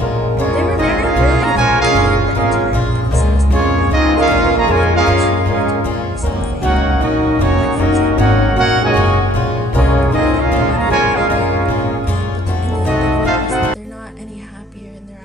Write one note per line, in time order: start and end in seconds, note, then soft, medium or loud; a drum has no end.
0.00 0.26 A#2 medium
0.00 0.36 A#2 medium
0.00 0.26 G#3 medium
0.00 1.09 G#3 loud
0.00 1.09 C#4 medium
0.00 0.27 C#4 medium
0.00 1.09 F4 medium
0.00 0.27 F4 medium
0.00 1.09 A#4 loud
0.37 0.76 F2 loud
0.37 0.65 A#2 medium
0.37 0.74 F3 medium
0.37 0.75 G#3 medium
0.37 0.66 G#3 medium
0.37 0.76 A#3 medium
0.37 0.75 C#4 medium
0.37 0.66 C#4 medium
0.37 0.76 F4 medium
0.37 0.66 F4 medium
0.37 0.76 G#4 medium
0.37 0.76 C#5 medium
0.76 1.15 C#2 medium
0.76 1.04 A#2 soft
0.76 1.05 G#3 medium
0.76 1.01 C4 medium
0.76 1.05 C#4 medium
0.76 1.00 D#4 medium
0.76 1.01 F4 medium
0.76 1.01 G#4 medium
0.76 1.02 D#5 loud
0.81 1.06 F4 medium
1.01 1.41 G#3 loud
1.01 1.41 C#4 medium
1.01 1.42 C#4 medium
1.01 1.41 F4 medium
1.01 1.41 G#4 medium
1.01 1.42 A#4 medium
1.01 1.41 F5 loud
1.16 1.40 C2 loud
1.16 1.43 A#2 medium
1.16 1.43 G#3 medium
1.16 1.44 C#4 medium
1.16 1.44 F4 medium
1.41 1.51 C#3 medium
1.41 1.51 F3 medium
1.41 1.55 A#3 medium
1.41 1.56 G#4 medium
1.41 1.55 C#5 medium
1.41 1.56 F5 loud
1.41 1.56 A#5 loud
1.41 muted upright bass stroke soft
1.52 1.79 A#1 loud
1.52 1.77 C#3 medium
1.52 1.78 F3 loud
1.52 1.78 G#3 medium
1.52 1.80 C#5 loud
1.52 1.79 G#5 loud
1.56 1.83 A#2 medium
1.56 1.83 G#3 medium
1.56 1.84 C#4 medium
1.56 1.80 F4 loud
1.56 1.84 F4 medium
1.56 1.80 A#4 medium
1.79 2.16 G#3 loud
1.79 2.32 G#3 medium
1.79 2.17 C#4 loud
1.79 2.18 C#4 medium
1.79 2.31 C#4 medium
1.79 2.17 F4 medium
1.79 2.32 F4 medium
1.79 2.18 G#4 medium
1.79 2.18 A#4 medium
1.79 2.31 A#4 loud
1.79 2.18 F5 loud
1.79 muted upright bass stroke soft
1.94 2.32 F#1 loud
1.94 2.22 A#2 medium
1.94 2.22 G#3 medium
1.94 2.22 C#4 medium
1.94 2.22 F4 medium
2.33 2.71 G#1 medium
2.33 2.61 A#2 medium
2.33 2.70 G#3 medium
2.33 2.61 G#3 medium
2.33 2.70 C#4 medium
2.33 2.71 C#4 medium
2.33 2.62 C#4 medium
2.33 2.70 F4 medium
2.33 2.62 F4 medium
2.33 2.71 G#4 medium
2.33 2.71 A#4 medium
2.33 2.71 F5 medium
2.73 3.11 A#1 loud
2.73 3.00 A#2 medium
2.73 3.00 G#3 medium
2.73 3.00 C#4 medium
2.73 3.01 F4 medium
3.11 3.49 C#2 loud
3.11 3.38 A#2 medium
3.11 3.29 G#3 medium
3.11 3.39 G#3 medium
3.11 3.29 C#4 medium
3.11 3.39 C#4 medium
3.11 3.29 F4 medium
3.11 3.40 F4 medium
3.11 3.29 A#4 medium
3.50 3.88 F2 loud
3.50 3.78 A#2 medium
3.50 3.88 F3 medium
3.50 3.78 G#3 medium
3.50 3.88 G#3 medium
3.50 3.89 A#3 medium
3.50 3.88 C#4 medium
3.50 3.78 C#4 medium
3.50 3.78 F4 medium
3.50 3.89 F4 medium
3.50 3.89 G#4 medium
3.50 3.89 C#5 medium
3.89 4.27 C#2 medium
3.89 4.17 A#2 soft
3.89 4.17 G#3 medium
3.89 4.17 C#4 medium
3.89 4.14 D#4 medium
3.89 4.18 F4 medium
3.89 4.15 F4 loud
3.93 4.15 C4 medium
3.93 4.15 G#4 medium
3.93 4.15 D#5 loud
4.16 4.65 G#3 loud
4.16 4.53 G#3 medium
4.16 4.65 C#4 medium
4.16 4.53 C#4 medium
4.16 4.54 C#4 medium
4.16 4.65 F4 loud
4.16 4.53 F4 medium
4.16 4.54 G#4 medium
4.16 4.65 A#4 loud
4.16 4.54 F5 loud
4.20 4.54 A#4 medium
4.28 4.52 D#2 medium
4.28 4.56 A#2 medium
4.28 4.56 G#3 medium
4.28 4.56 C#4 medium
4.28 4.57 F4 medium
4.54 4.67 C#3 medium
4.54 4.67 F3 medium
4.54 4.67 A#3 medium
4.54 muted upright bass stroke soft
4.58 4.69 G#4 loud
4.58 4.69 C#5 medium
4.58 4.69 F5 medium
4.58 4.69 A#5 loud
4.67 5.05 F2 loud
4.67 4.95 A#2 medium
4.67 4.93 C#3 medium
4.67 4.93 F3 medium
4.67 4.92 G#3 loud
4.67 4.95 G#3 medium
4.67 5.77 G#3 loud
4.67 5.77 C#4 medium
4.67 4.95 C#4 medium
4.67 5.77 F4 medium
4.67 4.96 F4 medium
4.67 5.77 A#4 loud
4.67 4.95 G#5 loud
4.71 4.95 F4 loud
4.71 4.95 A#4 loud
4.71 4.95 C#5 loud
4.93 5.29 G#3 loud
4.93 5.29 C#4 medium
4.93 5.31 C#4 medium
4.93 5.29 F4 medium
4.93 5.31 G#4 medium
4.93 5.31 A#4 medium
4.93 5.31 F5 loud
5.06 5.45 F#2 loud
5.06 5.33 A#2 medium
5.06 5.34 G#3 medium
5.06 5.34 C#4 medium
5.06 5.34 F4 medium
5.45 5.83 G#2 medium
5.45 5.72 A#2 soft
5.45 5.82 G#3 medium
5.45 5.73 G#3 medium
5.45 5.82 C#4 medium
5.45 5.73 C#4 medium
5.45 5.82 F4 medium
5.45 5.74 F4 medium
5.50 5.84 C#4 medium
5.50 5.84 G#4 medium
5.50 5.84 A#4 medium
5.50 5.84 F5 medium
5.84 6.22 F2 loud
5.84 6.11 A#2 medium
5.84 6.12 G#3 medium
5.84 6.12 C#4 medium
5.84 6.12 F4 medium
6.22 6.61 D#2 medium
6.22 6.51 D#3 medium
6.22 7.32 F#3 medium
6.22 6.51 A#3 medium
6.22 7.32 C#4 medium
6.22 6.51 C#4 medium
6.22 7.32 D#4 medium
6.22 7.32 A#4 medium
6.26 6.52 F#4 medium
6.61 6.99 C#2 loud
6.61 6.89 D#3 medium
6.61 6.99 A#3 medium
6.61 6.90 A#3 medium
6.61 6.98 C#4 medium
6.61 6.90 C#4 medium
6.61 7.00 D#4 medium
6.61 6.98 F#4 medium
6.61 6.90 F#4 medium
6.61 7.00 A#4 medium
6.61 7.00 C#5 medium
6.61 7.00 F#5 medium
7.00 7.38 A#1 medium
7.00 7.28 D#3 medium
7.00 7.38 F#3 medium
7.00 7.38 A#3 medium
7.00 7.28 A#3 soft
7.00 7.29 C#4 medium
7.00 7.41 C#4 medium
7.00 7.40 D#4 medium
7.00 7.29 F#4 medium
7.00 7.41 F#4 medium
7.00 7.41 A#4 medium
7.00 7.41 D#5 loud
7.39 7.63 F1 loud
7.39 7.67 D#3 medium
7.39 7.74 F#3 medium
7.39 7.74 A#3 medium
7.39 7.67 A#3 medium
7.39 7.75 A#3 medium
7.39 7.74 C#4 medium
7.39 7.68 C#4 medium
7.39 7.75 D#4 medium
7.39 7.68 F#4 medium
7.39 7.75 F#4 medium
7.39 7.76 C#5 medium
7.65 muted upright bass stroke soft
7.77 8.16 F#1 medium
7.77 8.06 D#3 soft
7.77 8.17 F#3 medium
7.77 7.96 F#3 medium
7.77 8.14 A#3 medium
7.77 8.06 A#3 medium
7.77 7.96 C#4 medium
7.77 8.07 C#4 medium
7.77 8.17 D#4 medium
7.77 7.96 D#4 medium
7.77 7.96 A#4 medium
7.77 7.81 D5 medium
7.81 8.19 C#4 medium
7.81 8.19 F#4 loud
7.81 8.07 F#4 medium
7.81 8.19 A#4 medium
7.81 8.19 D#5 loud
8.15 8.56 G#1 loud
8.15 8.45 D#3 medium
8.15 8.53 A#3 medium
8.15 8.45 A#3 medium
8.15 8.53 C#4 loud
8.15 8.45 C#4 medium
8.15 8.53 F#4 medium
8.20 8.55 D#4 medium
8.20 8.46 F#4 medium
8.20 8.55 A#4 medium
8.20 8.55 C#5 medium
8.20 8.55 F#5 loud
8.55 8.94 A#1 medium
8.55 8.83 D#3 medium
8.55 8.80 A#3 loud
8.55 8.84 A#3 medium
8.55 8.80 C#4 loud
8.55 8.84 C#4 medium
8.55 8.82 D#4 medium
8.55 8.80 F#4 loud
8.55 8.85 F#4 medium
8.55 8.82 A#4 loud
8.55 8.82 C#5 loud
8.55 8.82 F#5 loud
8.81 9.18 A#2 loud
8.81 9.18 C#3 medium
8.81 9.33 F#3 medium
8.81 9.18 G#3 loud
8.81 9.32 C#4 medium
8.81 9.32 D#4 medium
8.81 9.20 F#4 medium
8.81 9.32 A#4 loud
8.85 9.20 C#5 loud
8.85 9.20 D#5 medium
8.85 9.20 G#5 medium
8.95 9.33 F#1 loud
8.95 9.23 D#3 medium
8.95 9.23 A#3 medium
8.95 9.23 C#4 medium
8.95 9.23 F#4 medium
9.34 9.72 A#1 medium
9.34 9.61 A#2 medium
9.34 9.62 G#3 medium
9.34 9.62 C#4 medium
9.34 9.62 F4 medium
9.73 10.11 C2 loud
9.73 10.01 A#2 medium
9.73 10.10 F3 medium
9.73 10.33 G#3 loud
9.73 10.10 G#3 medium
9.73 10.01 G#3 medium
9.73 10.33 C#4 medium
9.73 10.10 C#4 medium
9.73 10.01 C#4 medium
9.73 10.33 F4 medium
9.73 10.01 F4 medium
9.73 10.12 F4 medium
9.73 10.33 A#4 loud
9.77 10.12 A#3 medium
9.77 10.12 G#4 medium
9.77 10.12 C#5 medium
10.12 10.50 C#2 medium
10.12 10.39 A#2 medium
10.12 10.40 G#3 medium
10.12 10.37 C4 medium
10.12 10.40 C#4 medium
10.12 10.36 D#4 medium
10.12 10.37 F4 medium
10.12 10.40 F4 medium
10.12 10.37 G#4 medium
10.12 10.37 D#5 loud
10.36 10.70 G#3 medium
10.36 10.69 C#4 medium
10.36 10.71 C#4 medium
10.36 10.69 F4 medium
10.36 10.71 G#4 loud
10.36 10.71 A#4 medium
10.36 10.71 F5 loud
10.51 10.89 D#2 medium
10.51 10.78 A#2 medium
10.51 10.79 G#3 medium
10.51 10.79 C#4 medium
10.51 10.79 F4 medium
10.73 10.88 C#3 medium
10.73 10.87 F3 medium
10.73 10.89 A#3 medium
10.73 10.90 F5 loud
10.73 10.78 A5 medium
10.77 10.90 G#4 medium
10.77 10.90 C#5 medium
10.77 10.90 A#5 loud
10.88 11.14 F2 loud
10.88 11.17 A#2 medium
10.88 11.13 C#3 medium
10.88 11.13 F3 medium
10.88 11.13 G#3 medium
10.88 11.17 G#3 medium
10.88 11.18 C#4 medium
10.88 11.14 F4 loud
10.88 11.14 A#4 loud
10.88 11.14 C#5 loud
10.88 11.14 G#5 loud
10.93 11.18 F4 medium
11.14 11.65 G#3 medium
11.14 11.28 G#3 medium
11.14 11.65 C#4 medium
11.14 11.28 C#4 medium
11.14 11.29 C#4 medium
11.14 11.65 F4 medium
11.14 11.28 F4 medium
11.14 11.29 G#4 medium
11.14 11.65 A#4 loud
11.14 11.30 A#4 medium
11.14 11.29 F5 loud
11.14 muted upright bass stroke soft
11.29 11.67 F#2 loud
11.29 11.56 A#2 medium
11.29 12.03 G#3 medium
11.29 11.56 G#3 medium
11.29 12.03 C#4 medium
11.29 12.04 C#4 medium
11.29 11.57 C#4 medium
11.29 12.03 F4 medium
11.29 11.57 F4 medium
11.29 12.04 G#4 medium
11.29 12.04 A#4 medium
11.29 12.04 F5 medium
11.68 12.06 G#2 medium
11.68 11.95 A#2 medium
11.68 11.96 G#3 medium
11.68 11.96 C#4 medium
11.68 11.96 F4 medium
12.07 12.31 F#2 medium
12.07 12.34 A#2 medium
12.07 12.34 G#3 medium
12.07 12.34 C#4 medium
12.07 12.35 F4 medium
12.32 muted upright bass stroke soft
12.46 12.84 F2 medium
12.46 12.73 F3 medium
12.46 12.73 A3 medium
12.46 12.74 D#4 medium
12.46 12.74 F#4 medium
12.70 13.21 F3 medium
12.70 13.21 F#3 medium
12.70 13.21 D#4 medium
12.70 13.21 A4 medium
12.85 13.23 C2 loud
12.85 13.12 F3 medium
12.85 13.21 A3 medium
12.85 13.12 A3 medium
12.85 13.21 C4 medium
12.85 13.22 C4 medium
12.85 13.21 D#4 medium
12.85 13.12 D#4 medium
12.85 13.13 F#4 medium
12.85 13.22 F#4 medium
12.85 13.22 A4 medium
12.85 13.22 D#5 medium
13.23 13.61 A1 medium
13.23 13.51 F3 medium
13.23 13.35 A3 medium
13.23 13.51 A3 medium
13.23 13.35 C4 medium
13.23 13.51 D#4 medium
13.23 13.37 D#4 medium
13.23 13.35 F4 medium
13.23 13.52 F#4 medium
13.23 13.37 A4 medium
13.23 13.37 C5 medium
13.23 13.37 F5 loud
13.49 13.74 C4 medium
13.49 13.74 D#4 medium
13.49 13.74 F#4 medium
13.49 13.74 A4 medium
13.49 13.74 C5 medium
13.49 13.74 F#5 medium
13.62 13.74 C#2 loud
13.62 13.74 F3 medium
13.62 13.74 A3 medium
13.62 13.74 D#4 medium
13.62 13.74 F#4 medium